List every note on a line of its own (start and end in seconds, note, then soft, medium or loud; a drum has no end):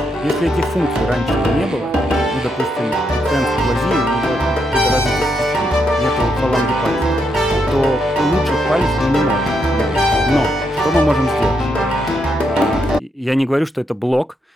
0.00 0.41 G1 loud
0.14 0.41 G3 medium
0.14 0.41 F#4 medium
0.14 0.41 G4 medium
0.14 high bongo soft
0.14 high conga soft
0.29 0.38 D3 medium
0.29 high bongo medium
0.29 high conga medium
0.29 high timbale medium
0.29 short guiro medium
0.29 claves medium
0.46 0.92 D2 loud
0.46 0.64 B2 medium
0.46 0.73 G3 medium
0.46 0.73 G4 medium
0.46 0.73 A4 medium
0.46 high conga soft
0.46 short guiro medium
0.63 high bongo medium
0.63 high conga soft
0.63 high timbale medium
0.63 long guiro medium
0.79 1.06 D3 medium
0.79 1.06 G3 medium
0.79 1.06 G4 medium
0.79 1.06 A4 medium
0.79 high bongo soft
0.79 high conga soft
0.95 1.26 A1 loud
0.95 high bongo soft
0.95 low bongo medium
0.95 high conga medium
0.95 high timbale medium
0.95 low timbale medium
0.95 short guiro medium
0.95 claves medium
1.11 1.25 C3 medium
1.11 1.25 C4 medium
1.11 1.26 C5 medium
1.11 high bongo soft
1.11 high timbale medium
1.11 short guiro medium
1.28 1.40 A1 medium
1.28 1.55 G3 medium
1.28 1.39 A3 medium
1.28 1.39 C4 medium
1.28 1.39 E4 medium
1.28 low bongo medium
1.28 high conga medium
1.28 high timbale medium
1.28 long guiro loud
1.28 claves loud
1.44 1.57 A1 loud
1.44 1.55 A3 medium
1.44 1.55 C4 loud
1.44 1.55 E4 loud
1.44 low bongo loud
1.44 high conga loud
1.44 high timbale loud
1.44 long guiro medium
1.44 claves loud
1.79 1.96 E3 medium
1.94 2.06 D2 loud
1.94 2.05 C4 medium
1.94 2.05 D4 medium
1.94 2.05 G4 medium
1.94 low bongo medium
1.94 high conga loud
1.94 high timbale loud
1.94 long guiro loud
1.94 claves medium
2.10 2.22 D2 medium
2.10 2.28 G3 medium
2.10 2.21 C4 medium
2.10 2.57 C4 medium
2.10 2.21 D4 loud
2.10 2.21 G4 loud
2.10 2.42 A4 medium
2.10 low bongo loud
2.10 high conga loud
2.10 high timbale loud
2.10 long guiro loud
2.10 claves loud
2.44 2.53 C3 medium
2.44 3.06 D4 medium
2.44 3.06 F#4 medium
2.44 2.90 B4 medium
2.60 cowbell loud
2.60 high conga soft
2.60 low agogo medium
2.60 long guiro medium
2.60 claves medium
2.76 2.90 D3 medium
2.76 2.90 D4 medium
2.76 2.90 D5 medium
2.76 high conga soft
2.92 3.01 D3 medium
2.92 3.06 F#3 medium
2.92 3.06 F#4 medium
2.92 3.06 G4 medium
2.92 3.08 B4 medium
2.92 cowbell medium
2.92 high conga medium
2.92 low agogo loud
2.92 short guiro medium
2.92 claves medium
3.09 3.54 D2 loud
3.09 3.26 B2 medium
3.09 3.36 D3 medium
3.09 3.36 D4 medium
3.09 3.36 D5 medium
3.09 3.17 D5 loud
3.09 high conga soft
3.09 low agogo medium
3.09 short guiro medium
3.25 3.87 G4 medium
3.25 3.87 A4 medium
3.25 3.56 C5 loud
3.25 cowbell loud
3.25 high conga soft
3.25 low agogo medium
3.25 long guiro medium
3.42 3.68 D3 medium
3.42 3.68 G3 medium
3.42 3.69 G4 medium
3.42 3.69 A4 medium
3.42 high conga soft
3.58 4.34 A1 loud
3.58 3.74 C5 loud
3.58 cowbell medium
3.58 high conga loud
3.58 low agogo loud
3.58 short guiro medium
3.58 claves medium
3.75 3.88 C3 medium
3.75 3.88 C4 medium
3.75 3.88 C5 medium
3.75 3.90 D5 loud
3.75 short guiro medium
3.90 4.18 C3 medium
3.90 4.17 G3 medium
3.90 4.18 C4 medium
3.90 4.53 G4 medium
3.90 4.18 C5 medium
3.90 4.07 C5 medium
3.90 4.07 E5 loud
3.90 cowbell loud
3.90 high conga soft
3.90 low agogo medium
3.90 long guiro medium
4.07 4.69 C5 medium
4.07 4.69 E5 medium
4.07 4.73 G5 loud
4.07 high conga soft
4.07 low agogo loud
4.07 claves medium
4.23 4.50 E3 medium
4.23 4.51 E4 medium
4.23 4.51 G4 medium
4.23 cowbell medium
4.23 high conga medium
4.23 short guiro medium
4.39 4.70 D2 loud
4.39 4.57 E3 medium
4.39 cowbell medium
4.39 high conga soft
4.39 low agogo medium
4.39 short guiro medium
4.56 4.70 D3 medium
4.56 4.70 D4 medium
4.56 4.70 D5 medium
4.56 cowbell loud
4.56 high conga soft
4.56 low agogo medium
4.56 long guiro medium
4.72 4.88 A1 medium
4.72 4.89 G3 medium
4.72 5.00 G3 medium
4.72 5.00 G4 medium
4.72 5.00 A4 medium
4.72 5.19 C5 medium
4.72 5.04 G5 loud
4.72 high conga soft
4.72 low agogo loud
4.72 claves medium
4.89 5.65 G1 loud
4.89 cowbell medium
4.89 high conga medium
4.89 low timbale medium
4.89 short guiro medium
5.05 5.14 C3 medium
5.05 5.32 D3 medium
5.05 5.32 D4 medium
5.05 5.68 B4 medium
5.05 5.33 D5 loud
5.05 5.54 D5 medium
5.05 5.51 F#5 loud
5.05 high conga medium
5.05 low agogo medium
5.05 short guiro medium
5.22 cowbell loud
5.22 high conga soft
5.22 low agogo loud
5.22 claves medium
5.38 5.52 D3 medium
5.38 5.52 D4 loud
5.38 5.52 D5 loud
5.38 high conga soft
5.54 5.63 D3 medium
5.54 5.68 F#3 medium
5.54 5.68 F#4 medium
5.54 5.68 G4 medium
5.54 5.71 D5 loud
5.54 cowbell medium
5.54 high conga medium
5.54 low agogo loud
5.54 short guiro medium
5.54 claves medium
5.70 6.16 D2 loud
5.70 5.87 B2 medium
5.70 5.98 D3 medium
5.70 5.98 D4 medium
5.70 5.98 D5 medium
5.70 5.79 D5 loud
5.70 high conga soft
5.70 low agogo medium
5.70 short guiro medium
5.87 6.49 G4 medium
5.87 6.49 A4 medium
5.87 6.24 D5 loud
5.87 cowbell loud
5.87 high conga soft
5.87 low agogo medium
5.87 long guiro medium
6.03 6.30 D3 medium
6.03 6.30 G3 medium
6.03 6.30 G4 medium
6.03 6.31 A4 medium
6.03 high conga soft
6.19 6.96 A1 loud
6.19 cowbell medium
6.19 high conga medium
6.19 low timbale medium
6.19 low agogo loud
6.19 short guiro medium
6.19 claves medium
6.36 6.49 C3 medium
6.36 6.50 C4 medium
6.36 6.50 C5 medium
6.36 high conga medium
6.36 short guiro medium
6.52 6.79 C3 medium
6.52 6.79 G3 medium
6.52 6.80 C4 medium
6.52 6.70 E4 medium
6.52 6.70 G4 medium
6.52 6.80 C5 medium
6.52 6.61 C5 loud
6.52 cowbell loud
6.52 high conga soft
6.52 low agogo medium
6.52 long guiro medium
6.69 7.16 E4 medium
6.69 7.16 G4 medium
6.69 7.00 B4 loud
6.69 high conga soft
6.69 low agogo loud
6.69 claves medium
6.85 7.12 E3 medium
6.85 7.12 E4 medium
6.85 7.12 G4 medium
6.85 cowbell medium
6.85 high conga loud
6.85 short guiro medium
7.01 7.31 D2 loud
7.01 7.18 E3 medium
7.01 7.18 C5 medium
7.01 cowbell medium
7.01 high conga soft
7.01 low agogo medium
7.01 short guiro medium
7.18 7.31 D3 medium
7.18 7.35 C4 medium
7.18 7.32 D4 medium
7.18 7.26 A4 medium
7.18 7.32 D5 medium
7.18 cowbell loud
7.18 high conga soft
7.18 low agogo medium
7.18 long guiro medium
7.34 7.49 A1 medium
7.34 7.51 G3 medium
7.34 7.61 G3 medium
7.34 7.81 C4 medium
7.34 7.61 G4 medium
7.34 7.61 A4 medium
7.34 7.65 A4 loud
7.34 high conga soft
7.34 low agogo loud
7.34 claves medium
7.50 8.26 G1 loud
7.50 cowbell medium
7.50 high conga medium
7.50 low timbale medium
7.50 short guiro medium
7.67 7.76 C3 medium
7.67 7.94 D3 medium
7.67 7.94 D4 medium
7.67 8.29 D4 medium
7.67 8.29 F#4 medium
7.67 8.16 B4 loud
7.67 7.94 D5 medium
7.67 high conga medium
7.67 low agogo medium
7.67 short guiro medium
7.83 cowbell loud
7.83 high conga soft
7.83 low agogo medium
7.83 long guiro medium
7.83 claves medium
8.00 8.13 D3 medium
8.00 8.13 D4 medium
8.00 8.14 D5 medium
8.00 high conga soft
8.15 8.24 D3 medium
8.15 8.29 F#3 medium
8.15 8.29 F#4 medium
8.15 8.30 G4 medium
8.15 8.32 B4 loud
8.15 cowbell medium
8.15 high conga medium
8.15 low agogo loud
8.15 short guiro medium
8.15 claves medium
8.31 8.77 D2 loud
8.31 8.49 B2 medium
8.31 8.59 D3 medium
8.31 8.59 D4 medium
8.31 8.59 D5 medium
8.31 8.48 D5 medium
8.31 high conga soft
8.31 low agogo medium
8.31 short guiro medium
8.49 9.11 G4 medium
8.49 9.11 A4 medium
8.49 8.80 C5 medium
8.49 cowbell loud
8.49 high conga soft
8.49 low agogo medium
8.49 long guiro medium
8.65 8.91 D3 medium
8.65 8.92 G3 medium
8.65 8.92 G4 medium
8.65 8.92 A4 medium
8.65 high conga soft
8.81 9.57 A1 loud
8.81 8.97 C5 loud
8.81 cowbell medium
8.81 high conga medium
8.81 low agogo loud
8.81 short guiro medium
8.81 claves medium
8.97 9.11 C3 medium
8.97 9.11 C4 medium
8.97 9.11 C5 medium
8.97 9.06 D5 medium
8.97 high conga medium
8.97 short guiro medium
9.14 9.41 C3 medium
9.14 9.40 G3 loud
9.14 9.41 C4 medium
9.14 9.76 G4 medium
9.14 9.41 C5 medium
9.14 9.31 C5 medium
9.14 9.22 E5 medium
9.14 cowbell loud
9.14 high conga soft
9.14 low agogo medium
9.14 long guiro medium
9.30 9.92 C5 medium
9.30 9.92 E5 medium
9.30 9.92 G5 loud
9.30 high conga soft
9.30 low agogo loud
9.30 claves medium
9.46 9.74 E3 medium
9.46 9.74 E4 medium
9.46 9.74 G4 medium
9.46 cowbell medium
9.46 high conga loud
9.46 short guiro medium
9.62 9.93 D2 loud
9.62 9.80 E3 medium
9.62 cowbell medium
9.62 high conga soft
9.62 low agogo medium
9.62 short guiro medium
9.79 9.93 D3 medium
9.79 9.93 D4 medium
9.79 9.93 D5 medium
9.79 cowbell loud
9.79 high conga soft
9.79 low agogo medium
9.79 long guiro medium
9.95 10.10 A1 medium
9.95 10.12 G3 medium
9.95 10.23 G3 medium
9.95 10.23 G4 medium
9.95 10.23 A4 medium
9.95 10.42 C5 medium
9.95 10.27 G5 loud
9.95 high conga soft
9.95 low agogo loud
9.95 claves medium
10.11 10.88 G1 medium
10.11 cowbell medium
10.11 high conga medium
10.11 low timbale medium
10.11 short guiro medium
10.28 10.37 C3 medium
10.28 10.55 D3 medium
10.28 10.55 D4 medium
10.28 10.90 B4 medium
10.28 10.55 D5 medium
10.28 10.64 D5 medium
10.28 10.64 F#5 loud
10.28 high conga medium
10.28 low agogo medium
10.28 short guiro medium
10.44 cowbell loud
10.44 high conga soft
10.44 low agogo medium
10.44 long guiro medium
10.44 claves medium
10.61 10.74 D3 medium
10.61 10.75 D4 medium
10.61 10.75 D5 loud
10.61 high conga soft
10.77 10.85 D3 medium
10.77 10.91 F#3 medium
10.77 10.91 F#4 medium
10.77 10.91 G4 medium
10.77 10.93 D5 loud
10.77 cowbell medium
10.77 high conga medium
10.77 low agogo loud
10.77 short guiro medium
10.77 claves medium
10.93 11.39 D2 loud
10.93 11.10 B2 medium
10.93 11.20 D3 loud
10.93 11.20 D4 medium
10.93 11.21 D5 loud
10.93 11.02 D5 loud
10.93 high conga soft
10.93 low agogo medium
10.93 short guiro medium
11.10 11.72 G4 medium
11.10 11.72 A4 medium
11.10 11.47 D5 medium
11.10 cowbell loud
11.10 high conga soft
11.10 low agogo medium
11.10 long guiro medium
11.26 11.52 D3 medium
11.26 11.53 G3 medium
11.26 11.53 G4 medium
11.26 11.53 A4 medium
11.26 high conga soft
11.41 12.18 A1 loud
11.41 cowbell medium
11.41 high conga medium
11.41 low agogo loud
11.41 short guiro medium
11.41 claves medium
11.58 11.72 C3 loud
11.58 11.73 C4 medium
11.58 11.73 C5 medium
11.58 high conga medium
11.58 short guiro medium
11.75 12.02 C3 medium
11.75 12.02 G3 loud
11.75 12.02 C4 medium
11.75 11.91 E4 medium
11.75 11.91 G4 medium
11.75 12.02 C5 medium
11.75 11.84 C5 medium
11.75 cowbell loud
11.75 high conga soft
11.75 low agogo medium
11.75 long guiro medium
11.91 12.38 E4 medium
11.91 12.38 G4 medium
11.91 12.23 B4 medium
11.91 high conga soft
11.91 low agogo loud
11.91 claves medium
12.07 12.35 E3 medium
12.07 12.35 E4 medium
12.07 12.35 G4 medium
12.07 cowbell medium
12.07 high conga loud
12.07 short guiro medium
12.23 12.69 D2 medium
12.23 12.41 E3 medium
12.23 12.33 C5 medium
12.23 cowbell medium
12.23 high conga soft
12.23 low agogo medium
12.23 short guiro medium
12.40 12.54 D3 medium
12.40 13.00 C4 medium
12.40 12.54 D4 medium
12.40 12.87 G4 medium
12.40 12.54 D5 medium
12.40 cowbell loud
12.40 high bongo medium
12.40 high conga soft
12.40 low agogo medium
12.40 long guiro medium
12.56 12.83 G3 medium
12.56 12.74 G3 medium
12.56 12.83 G4 medium
12.56 12.84 A4 medium
12.56 high conga soft
12.56 high timbale loud
12.56 low agogo loud
12.56 claves medium
12.62 low bongo loud
12.72 13.00 G1 loud
12.72 cowbell medium
12.72 high conga medium
12.72 short guiro medium
12.83 low bongo medium
12.89 12.98 C3 medium
12.89 13.00 D3 medium
12.89 13.00 D4 medium
12.89 13.00 D5 loud
12.89 high conga medium
12.89 low timbale medium
12.89 low agogo medium
12.89 short guiro medium
12.94 low bongo loud